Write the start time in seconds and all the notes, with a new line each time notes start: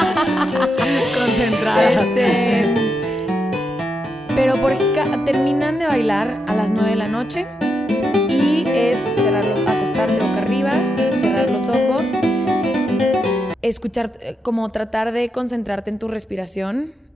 Already playing: G3
0.02 F#4
0.15 E4
0.27 F#3 D4
0.52 C4
0.78 E3 B4
1.04 D3
1.27 C3 A4
1.52 D3 D5
1.76 E3 C5
2.00 G3 B4
2.26 F#3 A4
2.52 E3
2.63 G4
2.76 D3 A4
3.02 E3
3.28 F#3
3.53 D3 B4
3.79 E3
4.04 D3
4.29 B2 D4
4.54 C3 E4
4.67 F#4
4.80 D3 G4
5.05 B2 D4
5.33 C3 F#4
5.60 E4
5.90 D3 D4
6.20 E3
6.48 F#3
6.78 G3
7.06 D3
7.34 E3
7.61 B3 D4
7.89 A3 C4 E4
8.02 D4 F#4
8.14 G3 D4 G4
8.29 C4 E4
8.39 F#3 B3 D4
8.65 E3 C4 E4
8.92 D3 D4 F#4
9.06 F#4 A4
9.17 B2 D4 G4
9.42 C3 F#4 A4
9.55 E4 G4
9.67 D3 D4 F#4
9.94 E3 C4 E4
10.08 A3 C4
10.19 F#3 B3 D4
10.47 G3
10.71 E3 G3 B3
10.97 A3 C4
11.11 B3 D4
11.23 B3 E4
11.36 A3 C4
11.47 G3 B3
11.73 A3 C4
11.98 B3 D4
12.13 D4 F#4
12.23 G3 B3 E4
12.47 D4 F#4
12.63 C4 E4
12.74 B3 D4
12.88 G3 B3
12.99 A3 C4
13.14 D4 F#4
13.23 F#3 G4 B4
13.50 E3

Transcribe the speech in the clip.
Concentrada. Este, pero por terminan de bailar a las 9 de la noche y es cerrar los, acostarte boca arriba, cerrar los ojos, escuchar, como tratar de concentrarte en tu respiración,